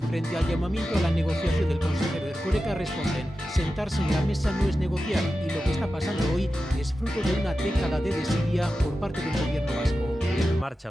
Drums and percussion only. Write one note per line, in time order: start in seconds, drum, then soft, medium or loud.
0.24 closed hi-hat medium
0.41 kick loud
0.41 closed hi-hat medium
0.77 snare soft
0.77 closed hi-hat soft
0.94 snare loud
0.94 closed hi-hat medium
1.29 closed hi-hat medium
1.46 kick loud
1.46 snare soft
1.46 closed hi-hat medium
1.82 closed hi-hat medium
1.99 snare loud
1.99 closed hi-hat medium
2.35 closed hi-hat medium
2.52 kick loud
2.52 snare soft
2.52 closed hi-hat loud
2.87 snare soft
2.87 closed hi-hat medium
3.04 snare loud
3.04 closed hi-hat medium
3.39 closed hi-hat medium
3.56 kick loud
3.56 snare soft
3.56 closed hi-hat medium
3.92 closed hi-hat medium
4.08 snare loud
4.08 closed hi-hat medium
4.44 kick medium
4.44 closed hi-hat medium
4.61 kick loud
4.61 snare soft
4.61 closed hi-hat medium
4.96 closed hi-hat medium
5.14 snare loud
5.14 closed hi-hat medium
5.49 closed hi-hat medium
5.66 kick loud
5.66 closed hi-hat medium
6.02 snare soft
6.02 closed hi-hat medium
6.18 snare loud
6.18 closed hi-hat medium
6.54 closed hi-hat medium
6.71 kick loud
6.71 closed hi-hat loud
7.06 snare soft
7.06 closed hi-hat medium
7.23 snare medium
7.23 closed hi-hat medium
7.59 closed hi-hat medium
7.75 kick loud
7.75 snare soft
7.75 closed hi-hat medium
8.11 closed hi-hat medium
8.27 snare loud
8.27 closed hi-hat medium
8.63 closed hi-hat medium
8.80 kick loud
8.80 closed hi-hat medium
9.16 snare soft
9.16 closed hi-hat medium
9.33 snare loud
9.33 closed hi-hat medium
9.69 closed hi-hat medium
9.85 kick loud
9.85 closed hi-hat medium
10.21 closed hi-hat medium
10.38 snare loud
10.38 closed hi-hat medium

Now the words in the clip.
frente al llamamiento a la negociación del consejero Ercoreca responden, sentarse en la mesa no es negociar y lo que está pasando hoy es fruto de una década de desidia por parte del gobierno vasco. En marcha